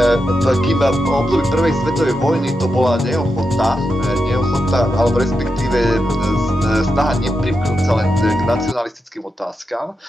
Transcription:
Already playing: analog synth bass F#1, analog synth pad F#3 A#3 C#4, flute C#6
0.02 synth arpeggio sound F#2, shaker
0.15 synth arpeggio sound C#3, high tom
0.27 synth arpeggio sound F#2, flute D#6
0.41 synth arpeggio sound F#2, high tom, shaker
0.53 synth arpeggio sound F#2, flute C#6, shaker
0.61 flute C6
0.66 synth arpeggio sound F#2, flute C#6, high tom
0.80 synth arpeggio sound F#2
0.92 synth arpeggio sound C#3, high tom, shaker
1.05 synth arpeggio sound F#2, flute C6, shaker
1.18 synth arpeggio sound F#2, high tom
1.31 synth arpeggio sound F#2, flute A#5
1.44 synth arpeggio sound F#2, high tom, shaker
1.57 synth arpeggio sound F#2, shaker
1.70 synth arpeggio sound C#3, high tom
1.83 synth arpeggio sound A#2
1.96 synth arpeggio sound C#3, high tom, shaker
2.09 synth arpeggio sound C#3, shaker
2.22 synth arpeggio sound C#3, high tom
2.34 synth arpeggio sound A#2
2.47 synth arpeggio sound C#3, high tom, shaker
2.60 analog synth bass F#1, synth arpeggio sound F#2, shaker
2.73 synth arpeggio sound F#2, high tom
2.87 synth arpeggio sound F#2
2.99 synth arpeggio sound C#3, high tom, shaker
3.12 synth arpeggio sound F#2, shaker
3.25 synth arpeggio sound C#3, high tom
3.38 synth arpeggio sound F#2, flute A#5
3.51 synth arpeggio sound F#2, high tom, shaker
3.60 analog synth pad D#4, shaker
3.64 synth arpeggio sound F#2
3.77 synth arpeggio sound C#3, high tom
3.90 synth arpeggio sound F#2, flute C#6
4.03 synth arpeggio sound C#3, high tom, shaker
4.16 synth arpeggio sound F#2, shaker
4.29 synth arpeggio sound F#2, high tom
4.41 synth arpeggio sound F#2, flute D#6
4.54 synth arpeggio sound C#3, high tom, shaker
4.67 synth arpeggio sound F#2, shaker
4.80 synth arpeggio sound C#3, high tom
4.93 synth arpeggio sound F#2
5.06 synth arpeggio sound F#2, high tom, shaker
5.19 synth arpeggio sound F#2, shaker
5.32 synth arpeggio sound C#3, high tom
5.45 synth arpeggio sound F#2, flute A#5
5.58 synth arpeggio sound C#3, high tom, shaker
5.71 synth arpeggio sound F#2, shaker
5.84 synth arpeggio sound F#2, high tom
5.90 flute D#6
5.96 synth arpeggio sound F#2, flute C#6
6.10 synth arpeggio sound C#3, high tom, shaker
6.23 synth arpeggio sound F#2, shaker
6.36 synth arpeggio sound C#3, high tom
6.48 synth arpeggio sound F#2, flute D#6
6.62 synth arpeggio sound F#2, high tom, shaker
6.74 synth arpeggio sound F#2, shaker
6.87 synth arpeggio sound C#3, high tom
7.00 synth arpeggio sound F#2
7.13 synth arpeggio sound C#3, high tom, shaker
7.26 synth arpeggio sound F#2, shaker
7.39 synth arpeggio sound F#2, high tom
7.52 synth arpeggio sound F#2, flute F#5
7.65 synth arpeggio sound C#3, high tom, shaker
7.78 synth arpeggio sound F#2, shaker
7.91 synth arpeggio sound C#3, high tom
8.04 synth arpeggio sound F#2, flute A#5
8.17 synth arpeggio sound F#2, high tom, shaker
8.29 synth arpeggio sound F#2, shaker
8.42 synth arpeggio sound C#3, high tom
8.55 synth arpeggio sound F#2, flute F#5
8.68 synth arpeggio sound C#3, high tom, shaker

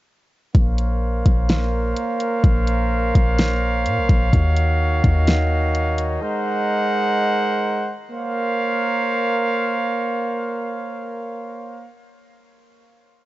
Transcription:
0.55 808-style bass A#1, brass ensemble A#3 A#4 C5 C#5 F5, kick, closed hi-hat
0.78 closed hi-hat
1.26 808-style bass A#1, kick, closed hi-hat
1.49 snare, closed hi-hat
1.97 closed hi-hat
2.20 closed hi-hat
2.44 808-style bass A#1, kick, closed hi-hat
2.67 closed hi-hat
3.15 808-style bass A#1, kick, closed hi-hat
3.38 snare, closed hi-hat
3.86 808-style bass A#2, closed hi-hat
3.97 808-style bass A#1
4.09 808-style bass A#1, kick, closed hi-hat
4.33 808-style bass D#2, brass ensemble D#3 D#4 F#4, kick, closed hi-hat
4.56 closed hi-hat
5.04 808-style bass D#2, kick, closed hi-hat
5.27 snare, closed hi-hat
5.75 closed hi-hat
5.98 closed hi-hat
6.22 brass ensemble G#3 A#4 C5 F#5
8.11 brass ensemble A#3 A#4 C5 C#5 F5

